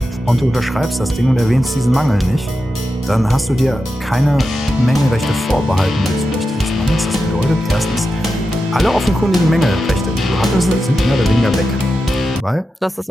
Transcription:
Already playing: B3 B4
0.00 B1 B2 F#3 D#4 A4, closed hi-hat
0.27 D#3, closed hi-hat
0.54 D#3, closed hi-hat
0.82 B3 D#5, closed hi-hat
1.10 D#3 B4, kick, closed hi-hat
1.38 A3, closed hi-hat
1.64 B3 A4, closed hi-hat
1.92 D#3 B4, closed hi-hat
2.20 B1 B2, kick, closed hi-hat
2.47 D#3 D#5, closed hi-hat
2.75 D#3 A4, closed hi-hat
3.03 B3, closed hi-hat
3.30 D#3 B4, kick, closed hi-hat
3.58 A3, closed hi-hat
3.85 B3, closed hi-hat
4.13 D#3 D#5, closed hi-hat
4.40 D2 D3 A3 D4 E4 A4 D5 A5, kick, crash
4.68 D3 A3 E4, kick, ride
4.95 D2 D3 A3 D4, snare, ride
5.22 D3 A3 D4 E4 D5, ride
5.50 D2 D3 A3 D4 B4, kick, ride
5.77 D3 A3 D4, ride
6.05 D3 A3 A4, snare, ride
6.32 D3 A3 D4 B4, ride
6.59 A1 A2 E3 A3 C5 A5, kick, ride
6.87 A2 E3 A3 E4 C5, kick, ride
7.14 A1 A2 E3 C4 A4, snare, ride
7.42 A2 E3 E4, ride
7.70 A1 A2 E3 A3 C4 C5, kick, ride
7.97 A2 E3 A3, ride
8.24 A2 E3, snare, ride
8.52 A2 E3 C4 E5, ride
8.79 B1 B2 G3 B3 G4 B4 G5, kick, ride
9.07 B2 G3 E4, kick, ride
9.34 B1 B2 G3 B3, snare, ride
9.61 B2 G3 B3 E4 D5, ride
9.89 B1 B2 G3 B3 B4, kick, ride
10.17 B2 G3 B3, ride
10.43 B2 E3 G3 A4, snare, ride
10.71 B2 G3 B3 B4, ride
10.98 C2 C3 G3 C4, kick, ride
11.26 C3 G3 C4 E4 E5, kick, ride
11.53 C2 C3 G3 C4 B4, snare, ride
11.79 C3 G3 E4, ride
12.07 C2 C3 G3 C4 C5, kick, ride
12.35 F#2 C3 G3, ride

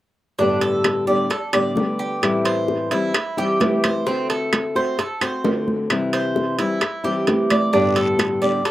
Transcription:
0.39 G2 A2 D3 G3 B3 D4 G4, high bongo, high conga
0.61 A4, high bongo, high conga, high timbale
0.84 high bongo, high conga, high timbale, claves
1.07 A2 D3 G3 B3 G4 D5, high bongo, high conga
1.30 A4, muted nylon-string guitar stroke, high bongo, high conga, high timbale
1.53 A2 D3 G3 B3 G4 D5, high bongo, high conga, high timbale, claves
1.76 D3 G3 B3 G4, high bongo, low bongo, high conga
1.99 G4
2.22 A2 E3 G3 C4 E4, high bongo, high conga, high timbale, claves
2.45 C5, high bongo, high conga, high timbale
2.68 high bongo, high conga
2.91 E3 G3 C4 E4, high bongo, high conga, high timbale
3.14 muted nylon-string guitar stroke, high bongo, high conga, high timbale, claves
3.37 E3 G3 C4 E4 G4, high bongo, high conga
3.60 E3 G3 C4 E4, high bongo, low bongo, high conga, high timbale, low timbale
3.84 C5, high conga, high timbale, claves
4.06 D3 A3 C4 F#4, high bongo, high conga
4.30 A4, high bongo, high conga, high timbale
4.53 high bongo, high conga, high timbale, claves
4.75 A3 C4 F#4 C5, high bongo, high conga
4.98 A4, muted nylon-string guitar stroke, high bongo, high conga, high timbale
5.21 A3 C4 F#4 C5, high bongo, high conga, high timbale, claves
5.44 D3 A3 C4 F#4, high bongo, low bongo, high conga, low timbale
5.68 high conga
5.90 C3 E3 G3 C4 E4, high bongo, high conga, high timbale, claves
6.13 C5, high bongo, high conga, high timbale
6.36 high bongo, high conga
6.59 E3 G3 C4 E4, high bongo, high conga, high timbale
6.81 muted nylon-string guitar stroke, high bongo, high conga, high timbale, claves
7.04 E3 G3 C4 E4 G4, high bongo, high conga
7.27 E3 G3 C4 E4, high bongo, low bongo, high conga, high timbale
7.50 D5, high conga, high timbale, claves
7.73 G2 A2 D3 G3 B3 D4 G4, high bongo, high conga, long guiro
7.96 A4, high bongo, high conga, high timbale
8.19 high bongo, high conga, high timbale, short guiro, claves
8.42 A2 D3 G3 B3 G4 D5, high bongo, high conga, short guiro
8.65 A4, muted nylon-string guitar stroke, high bongo, high conga, high timbale, long guiro

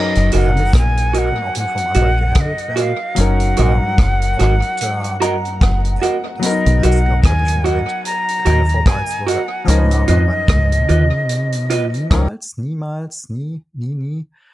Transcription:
Already playing: F#3 C#4 D#4 G#4 A#4 B4 D#5
0.15 F#1, closed hi-hat
0.32 F#1 F#4 A#4 D#5, closed hi-hat
0.36 F#5
0.57 closed hi-hat
0.73 A#1, kick, cross-stick, closed hi-hat
0.78 G#5
0.97 closed hi-hat
1.13 F#4 A#4 D#5, closed hi-hat
1.18 F#5
1.55 F#5, closed hi-hat
1.77 closed hi-hat
1.94 A#1 F#4 A#4 D#5, closed hi-hat
2.35 kick, cross-stick, closed hi-hat
2.40 D#5
2.58 closed hi-hat
2.76 F#4 A#4 D#5 F5, closed hi-hat
3.15 F#1 F#3 C#4, closed hi-hat
3.19 D#4 A#4 F#5
3.40 closed hi-hat
3.57 A#1 F#4 A#4 D#5, closed hi-hat
3.98 F#1, kick, cross-stick, closed hi-hat
4.22 closed hi-hat
4.39 G#1 F#4 A#4 D#5, cross-stick, closed hi-hat
4.62 closed hi-hat
4.81 closed hi-hat
5.04 closed hi-hat
5.20 F#4 A#4 D#5 A#5, closed hi-hat
5.45 closed hi-hat
5.61 F#1 F#5, kick, cross-stick, closed hi-hat
5.85 closed hi-hat
6.02 F#4 A#4 D#5 F#5, closed hi-hat
6.26 muted clean electric guitar stroke
6.39 F#3 B3, closed hi-hat
6.44 C#4 A#4 D#5
6.50 D#4
6.66 B1, closed hi-hat
6.83 B1 F#4 A#4 D#5 F#5, closed hi-hat
7.24 D#2 G#5, kick, cross-stick, closed hi-hat
7.48 closed hi-hat
7.64 F#4 A#4 D#5 F#5, closed hi-hat
8.05 A#5, closed hi-hat
8.28 closed hi-hat
8.45 D#2 F#4 A#4 D#5, closed hi-hat
8.69 closed hi-hat
8.86 G#5, kick, cross-stick, closed hi-hat
9.10 closed hi-hat
9.27 F#4 A#4 D#5 F#5, closed hi-hat
9.64 C#2 F3 C#4 D#5, closed hi-hat
9.69 D#4 A#4
9.78 B4
9.91 closed hi-hat
10.08 F2 F4 B4 D#5, closed hi-hat
10.48 C#2, kick, cross-stick, closed hi-hat
10.72 closed hi-hat
10.89 D#2 F4 B4 D#5, closed hi-hat
11.29 closed hi-hat
11.52 closed hi-hat
11.70 F4 B4 D#5, closed hi-hat
11.94 closed hi-hat
12.10 C#2 F3 C#4 D#4 A#4, kick, cross-stick, closed hi-hat

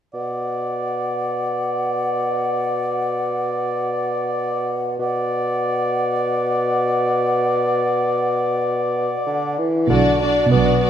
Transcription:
0.14 B2 D5 F#5
4.99 B2 D5 F#5
9.26 D3
9.58 E3
9.90 B1 B2 D3 D4 F#4 D5
10.20 D4 F#4 D5
10.51 B1 B2 B3 D4 F#4 D5
10.81 D4 F#4 D5

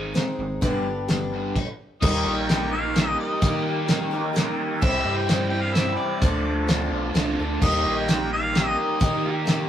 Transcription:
Already playing: G#1 G#2 D#3 G#3 C4 D#4 G#4
0.14 G#2 D#3 G#3 C4 D#4 G#4, snare, closed hi-hat
0.38 G#1 G#2 D#3
0.62 G1 G2 D3 G3 B3 D4 G4, kick, closed hi-hat
0.86 G2 D3
1.08 G2 D3 G3 B3 D4 G4, snare, closed hi-hat
1.32 G2 D3 G3
1.56 kick, crash
2.01 D#2 D#3 G3 A#3 D#4 G4 A#4 D#5 G5, kick, crash
2.24 A#1 A#3 D#4 G4
2.36 G5
2.48 D#3 G3 A#3 D#4 G4, snare, closed hi-hat
2.71 A#3 D#4 G4 F5
2.94 D#3 G3 A#3 D#4 G4, snare, closed hi-hat
3.20 D#5
3.42 D#3 G3 A#3 D#4 G4, kick, closed hi-hat
3.66 A#3 D#4 G4
3.88 D#3 G3 A#3 D#4 G4, snare, closed hi-hat
4.12 A#3 D#4 G4
4.33 D#3 G3 A#3, snare, closed hi-hat
4.37 D#4 G4
4.81 C2 C3 E3 G3 C4 E4 G4 C5 E5, kick, crash
5.05 G2 G3 C4 E4
5.16 G5
5.28 E3 G3 C4 E4 G4, snare, closed hi-hat
5.50 E4 G5
5.54 G3 C4
5.62 F5
5.73 C3 E3 G3 C4 G4 E5, snare, closed hi-hat
5.78 E4
5.96 D5
6.21 D2 D3 F3 A3 D4 F4 A4 D5 A5, kick, closed hi-hat
6.45 A3 D4 F4
6.67 D3 F3 A3 D4 A4, snare, closed hi-hat
6.71 F4
6.91 B1 A3 D4 F4
7.14 C2 D3 F3 A3 D4 F4 A4, snare, closed hi-hat
7.38 D2 F4 A4
7.42 D4
7.61 D#2 D#3 G3 A#3 D#4 G4 D#5 A#5, kick, crash
7.85 A#1 A#3 D#4 G4
7.98 G5
8.08 D#3 G3 A#3 D#4 G4, snare, closed hi-hat
8.31 A#3 D#4 G4 F5
8.54 D#3 G3 A#3 D#4 G4, snare, closed hi-hat
8.68 D#5
8.78 D#5
9.01 D#3 G3 A#3 D#4 G4, kick, closed hi-hat
9.25 A#3 D#4 G4
9.45 D#3 G3 A#3 D#4, snare, closed hi-hat
9.50 G4

